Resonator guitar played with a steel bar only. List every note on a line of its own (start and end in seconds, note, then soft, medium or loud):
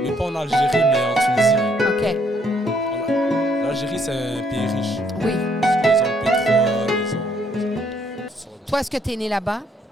0.53 0.73 F#5 medium
0.73 0.94 E5 medium
0.94 1.15 C#5 medium
1.16 1.37 F#5 medium
1.37 1.58 E5 medium
1.57 1.78 C#5 medium
1.80 3.67 B4 medium
5.63 5.83 F#5 medium
5.84 6.04 E5 medium
6.05 6.25 C#5 medium
6.26 6.46 F#5 medium
6.46 6.67 E5 medium
6.67 6.88 C#5 medium
6.88 8.28 G#4 medium